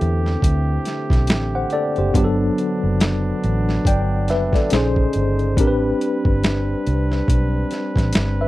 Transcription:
0.00 0.35 E2 loud
0.00 4.67 D3 medium
0.00 2.11 A3 medium
0.00 2.10 C4 medium
0.00 2.11 C4 medium
0.00 2.11 E4 medium
0.00 0.83 G4 medium
0.00 2.11 G4 medium
0.00 0.84 A4 medium
0.00 2.17 B4 soft
0.00 2.16 E5 medium
0.00 closed hi-hat medium
0.26 snare soft
0.42 0.77 D2 medium
0.42 kick loud
0.42 closed hi-hat medium
0.85 snare soft
0.85 closed hi-hat medium
1.10 1.30 B1 medium
1.10 kick medium
1.10 snare soft
1.10 closed hi-hat soft
1.27 1.63 A1 medium
1.27 snare loud
1.27 closed hi-hat medium
1.55 1.72 C5 medium
1.55 1.71 F#5 medium
1.70 1.96 A4 medium
1.70 1.96 D5 medium
1.70 closed hi-hat medium
1.96 2.11 F#1 medium
1.96 2.17 G4 medium
1.96 2.38 C5 medium
1.96 closed hi-hat soft
2.14 2.49 G1 loud
2.14 4.69 F#3 medium
2.14 4.68 F#3 medium
2.14 4.67 B3 medium
2.14 4.69 B3 medium
2.14 4.69 D4 medium
2.14 4.68 D4 medium
2.14 kick loud
2.14 closed hi-hat medium
2.18 2.24 G4 medium
2.24 3.87 A4 medium
2.58 closed hi-hat medium
2.83 3.31 F#1 medium
3.00 snare loud
3.00 closed hi-hat medium
3.44 3.78 A1 medium
3.44 closed hi-hat medium
3.69 snare soft
3.85 4.30 G1 medium
3.85 4.27 D5 medium
3.85 4.27 G5 medium
3.85 kick loud
3.85 closed hi-hat medium
4.28 4.49 F#1 medium
4.28 4.53 B4 medium
4.28 4.53 E5 medium
4.28 snare soft
4.28 closed hi-hat medium
4.53 4.95 A4 medium
4.53 4.95 D5 medium
4.53 kick medium
4.53 snare soft
4.53 closed hi-hat soft
4.70 5.06 A#1 medium
4.70 5.57 C#3 medium
4.70 5.57 G#3 medium
4.70 5.57 C#4 medium
4.70 5.57 D#4 medium
4.70 5.58 D#4 medium
4.70 5.58 G#4 medium
4.70 5.57 C5 medium
4.70 5.58 C5 medium
4.70 snare medium
4.70 closed hi-hat medium
4.96 kick medium
5.13 5.58 G1 medium
5.13 closed hi-hat medium
5.39 closed hi-hat soft
5.57 5.92 A1 loud
5.57 8.47 G3 medium
5.57 8.47 C4 medium
5.57 8.47 D4 medium
5.57 8.12 G4 medium
5.57 8.47 B4 medium
5.57 kick loud
5.57 closed hi-hat loud
5.61 5.67 A#4 medium
5.67 8.15 B4 medium
6.01 closed hi-hat medium
6.25 6.74 G1 medium
6.25 kick loud
6.44 snare loud
6.44 closed hi-hat medium
6.87 7.21 C2 medium
6.87 closed hi-hat medium
7.12 snare soft
7.28 7.63 B1 medium
7.28 kick loud
7.28 closed hi-hat medium
7.71 snare soft
7.71 closed hi-hat medium
7.96 8.11 A1 medium
7.96 kick medium
7.96 snare soft
7.96 closed hi-hat soft
8.13 8.47 G1 medium
8.13 snare loud
8.13 closed hi-hat medium
8.41 8.47 B4 medium
8.41 8.47 E5 medium

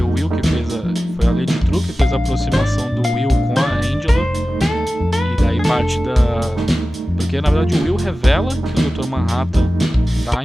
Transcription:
0.00 0.39 F2 medium
0.00 0.26 G3 medium
0.00 0.26 A3 medium
0.00 0.26 D#4 medium
0.17 closed hi-hat medium
0.31 1.09 G3 medium
0.31 1.10 A3 medium
0.31 1.10 D#4 medium
0.43 0.67 D#2 medium
0.43 snare loud
0.43 closed hi-hat medium
0.70 closed hi-hat medium
0.83 1.18 F3 medium
0.96 closed hi-hat medium
1.21 1.45 F3 medium
1.21 1.89 G3 medium
1.21 1.90 A3 medium
1.21 1.90 D#4 medium
1.21 kick medium
1.21 closed hi-hat medium
1.48 snare loud
1.48 closed hi-hat medium
1.61 1.85 F2 medium
1.61 kick medium
1.73 open hi-hat medium
1.99 2.47 A#1 medium
1.99 2.33 G#3 medium
1.99 2.34 C4 medium
1.99 2.34 D4 medium
1.99 2.53 F5 medium
1.99 kick loud
1.99 closed hi-hat medium
2.25 closed hi-hat medium
2.40 3.18 G#3 medium
2.40 3.19 C4 medium
2.40 3.19 D4 medium
2.52 2.76 G#1 medium
2.52 3.04 D5 medium
2.52 snare loud
2.52 closed hi-hat medium
2.78 closed hi-hat medium
2.92 3.27 A#2 medium
3.04 3.53 F5 medium
3.04 closed hi-hat medium
3.29 3.54 A#2 medium
3.29 3.97 G#3 medium
3.29 3.98 C4 medium
3.29 3.98 D4 medium
3.29 kick medium
3.29 closed hi-hat medium
3.56 4.09 D5 medium
3.56 snare loud
3.56 closed hi-hat medium
3.70 3.94 F#1 medium
3.82 closed hi-hat medium
4.07 4.56 F1 medium
4.07 4.42 G3 medium
4.07 4.42 A3 medium
4.07 4.42 D#4 medium
4.07 4.61 C5 medium
4.07 kick loud
4.07 closed hi-hat medium
4.35 closed hi-hat medium
4.47 5.26 G3 medium
4.47 5.26 A3 medium
4.47 5.27 D#4 medium
4.60 4.84 D#2 medium
4.60 5.12 A4 medium
4.60 snare loud
4.60 closed hi-hat medium
4.87 closed hi-hat medium
5.00 5.35 F2 medium
5.13 5.59 B4 medium
5.13 closed hi-hat medium
5.38 5.62 F2 medium
5.38 6.06 G3 medium
5.38 6.06 A3 medium
5.38 6.06 D4 medium
5.38 kick medium
5.38 closed hi-hat medium
5.59 5.65 G#4 soft
5.64 6.65 A4 medium
5.64 snare loud
5.64 closed hi-hat medium
5.78 6.02 F1 medium
5.90 closed hi-hat medium
6.16 6.64 F1 medium
6.16 6.50 G3 medium
6.16 6.51 A3 medium
6.16 6.51 C4 medium
6.16 kick loud
6.16 closed hi-hat medium
6.42 closed hi-hat medium
6.55 7.34 G3 medium
6.55 7.34 A3 medium
6.55 7.35 D#4 medium
6.55 snare soft
6.68 6.92 D#2 medium
6.68 snare loud
6.68 closed hi-hat medium
6.94 closed hi-hat soft
7.08 7.43 F2 medium
7.20 closed hi-hat medium
7.46 7.70 F2 loud
7.46 8.14 G3 medium
7.46 8.14 A3 medium
7.46 8.14 F4 loud
7.46 kick medium
7.46 closed hi-hat soft
7.72 snare medium
7.72 closed hi-hat medium
7.86 8.10 F1 medium
7.99 closed hi-hat medium
8.24 8.72 F1 medium
8.24 8.58 G3 medium
8.24 8.58 A3 medium
8.24 8.59 D#4 medium
8.24 kick loud
8.24 closed hi-hat medium
8.50 closed hi-hat medium
8.63 9.42 G3 medium
8.63 9.42 A3 medium
8.63 9.43 D#4 medium
8.63 snare soft
8.76 9.00 D#2 medium
8.76 snare loud
8.76 closed hi-hat medium
9.02 closed hi-hat medium
9.16 9.51 F2 medium
9.28 closed hi-hat medium
9.54 9.78 F2 medium
9.54 10.22 G3 medium
9.54 10.22 A3 medium
9.54 10.23 D#4 medium
9.54 kick medium
9.54 closed hi-hat medium
9.80 snare loud
9.80 closed hi-hat medium
9.94 10.18 A#1 medium
9.94 kick medium
10.07 open hi-hat medium
10.31 10.37 C2 loud
10.31 10.37 E3 medium
10.31 10.37 A#3 medium
10.31 10.37 D4 medium
10.31 10.37 A#4 medium
10.31 kick loud
10.31 closed hi-hat medium

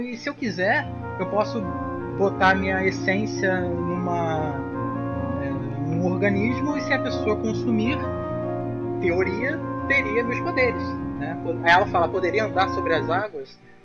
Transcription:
0.42 0.61 A#1 medium
0.62 2.18 A#3 medium
0.81 1.18 F2 medium
0.81 1.27 C4 medium
1.02 1.22 A#4 medium
1.21 1.58 A#1 medium
1.21 1.98 C#4 medium
1.21 1.62 C#5 medium
1.60 1.78 F2 medium
1.60 2.96 F4 medium
1.60 1.97 C5 medium
1.99 2.36 A#1 medium
1.99 2.37 C#4 medium
1.99 2.10 A#4 medium
2.12 2.19 A#4 soft
2.18 3.35 A#3 medium
2.18 2.74 G#4 medium
2.37 2.57 F2 medium
2.37 2.56 C#4 medium
2.57 3.61 C#4 medium
2.76 3.13 A#1 medium
2.76 5.47 D#4 medium
2.96 4.33 F4 medium
3.15 3.34 A#1 medium
3.36 4.92 A#3 medium
3.54 3.91 F2 medium
3.54 4.01 C4 medium
3.77 3.96 C5 medium
3.94 4.31 A#1 medium
3.94 4.72 C#4 medium
3.94 4.36 G#4 medium
4.33 4.52 F2 medium
4.33 5.70 F4 medium
4.33 4.74 A#4 medium
4.73 5.09 A#1 medium
4.73 5.11 C#4 medium
4.73 4.93 C5 medium
4.92 6.08 A#3 medium
4.92 5.48 C#5 medium
5.11 5.29 F2 medium
5.11 5.31 C#4 medium
5.31 6.34 C#4 medium
5.50 5.87 A#1 medium
5.50 8.21 D#4 medium
5.71 7.06 F4 medium
5.89 6.07 A#1 medium
6.09 7.65 A#3 medium
6.28 6.65 F2 medium
6.28 6.74 C4 medium
6.48 6.68 C5 medium
6.68 7.04 A#1 medium
6.68 7.45 C#4 medium
6.68 7.08 D#5 medium
7.06 7.25 F2 medium
7.06 8.42 F4 medium
7.06 7.25 C#5 medium
7.45 7.82 A#1 medium
7.45 7.84 C#4 medium
7.65 8.81 A#3 medium
7.84 8.02 F2 medium
7.84 8.03 C#4 medium
7.84 8.04 C5 medium
8.03 9.06 C#4 medium
8.03 8.44 D#5 medium
8.23 8.60 A#1 medium
8.23 10.94 D#4 medium
8.42 9.78 F4 medium
8.42 8.61 C#5 medium
8.63 8.81 A#1 medium
8.81 10.37 A#3 medium
9.00 9.38 F2 medium
9.00 9.45 C4 medium
9.21 9.39 A#4 medium
9.39 9.76 A#1 medium
9.39 10.17 C#4 medium
9.39 9.60 C#5 medium
9.61 10.93 C5 medium
9.78 9.97 F2 medium
9.78 11.15 F4 medium
10.18 10.55 A#1 medium
10.18 10.56 C#4 medium
10.38 11.55 A#3 medium
10.57 10.76 F2 medium
10.57 10.76 C#4 medium
10.77 11.81 C#4 medium
10.97 11.14 C2 medium
10.97 13.24 D#4 medium
11.16 11.34 A#1 medium
11.16 12.52 F4 medium
11.36 11.54 A#1 medium
11.55 13.11 A#3 medium
11.74 12.11 F2 medium
11.74 12.19 C4 medium
11.95 12.03 A#4 medium
12.13 12.50 A#1 medium
12.13 12.91 C#4 medium
12.13 12.53 C#5 medium
12.53 12.71 F2 medium
12.53 13.24 F4 medium
12.53 12.94 C5 medium
12.92 13.24 A#1 medium
12.92 13.24 C#4 medium
12.92 13.13 A#4 medium
13.11 13.24 A#3 medium
13.11 13.24 G#4 medium

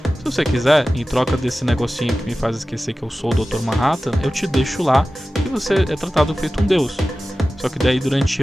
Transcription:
0.05 kick loud
0.05 cross-stick soft
0.05 closed hi-hat medium
0.15 closed hi-hat medium
0.25 open hi-hat loud
0.36 cross-stick soft
0.36 closed hi-hat medium
0.46 kick loud
0.46 snare loud
0.46 closed hi-hat medium
0.56 cross-stick medium
0.56 closed hi-hat medium
0.66 open hi-hat loud
0.76 cross-stick soft
0.76 closed hi-hat medium
0.87 kick loud
0.87 closed hi-hat medium
0.97 closed hi-hat medium
1.07 cross-stick soft
1.07 open hi-hat loud
1.17 closed hi-hat medium
1.27 kick loud
1.27 cross-stick medium
1.27 snare loud
1.27 closed hi-hat medium
1.38 closed hi-hat medium
1.48 cross-stick soft
1.48 open hi-hat loud
1.58 closed hi-hat medium
1.68 kick loud
1.68 closed hi-hat medium
1.78 cross-stick soft
1.78 closed hi-hat medium
1.89 open hi-hat loud
1.99 cross-stick medium
1.99 closed hi-hat medium
2.09 kick loud
2.09 snare loud
2.09 closed hi-hat medium
2.19 cross-stick soft
2.19 closed hi-hat medium
2.29 open hi-hat loud
2.40 closed hi-hat medium
3.31 kick loud
3.31 cross-stick soft
3.31 closed hi-hat medium
3.31 crash loud
3.42 closed hi-hat medium
3.52 cross-stick medium
3.52 open hi-hat loud
3.62 closed hi-hat medium
3.72 kick loud
3.72 cross-stick soft
3.72 snare loud
3.72 closed hi-hat medium
3.83 closed hi-hat medium
3.93 open hi-hat loud
4.03 cross-stick soft
4.03 closed hi-hat medium
4.13 kick loud
4.13 closed hi-hat medium
4.23 cross-stick medium
4.23 closed hi-hat medium
4.34 open hi-hat loud
4.44 cross-stick soft
4.44 closed hi-hat medium
4.54 kick loud
4.54 snare loud
4.54 closed hi-hat medium
4.64 closed hi-hat medium
4.74 cross-stick soft
4.74 open hi-hat loud
4.85 closed hi-hat medium
4.95 kick loud
4.95 cross-stick medium
4.95 closed hi-hat medium
5.05 closed hi-hat medium
5.15 cross-stick soft
5.15 open hi-hat loud
5.25 closed hi-hat medium
5.36 kick loud
5.36 snare loud
5.36 closed hi-hat medium
5.46 cross-stick soft
5.46 closed hi-hat medium
5.56 open hi-hat loud
5.66 cross-stick medium
5.66 closed hi-hat medium
5.76 kick loud
5.76 closed hi-hat medium
5.87 cross-stick soft
5.87 closed hi-hat medium
5.97 open hi-hat loud
6.07 closed hi-hat medium
6.17 kick loud
6.17 cross-stick soft
6.17 snare loud
6.17 closed hi-hat medium
6.27 closed hi-hat medium
6.38 cross-stick medium
6.38 open hi-hat loud
6.48 closed hi-hat medium
6.58 kick loud
6.58 cross-stick soft
6.58 closed hi-hat medium
6.68 closed hi-hat medium
6.78 open hi-hat loud
6.89 cross-stick soft
6.89 closed hi-hat medium
6.99 kick loud
6.99 snare loud
6.99 closed hi-hat medium
7.09 cross-stick medium
7.09 closed hi-hat medium
7.19 open hi-hat loud
7.29 cross-stick soft
7.29 closed hi-hat medium
7.40 kick loud
7.40 closed hi-hat medium
7.50 closed hi-hat medium
7.60 cross-stick soft
7.60 open hi-hat loud
7.70 closed hi-hat medium
7.80 kick loud
7.80 cross-stick medium
7.80 snare loud
7.80 closed hi-hat medium
7.91 closed hi-hat medium
8.01 cross-stick soft
8.01 open hi-hat loud
8.11 closed hi-hat medium
8.21 kick loud
8.21 closed hi-hat medium

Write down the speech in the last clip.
se você quiser, em troca desse negocinho que me faz esquecer que eu sou o Dr. Manhattan, eu te deixo lá e você é tratado feito um deus. Só que daí durante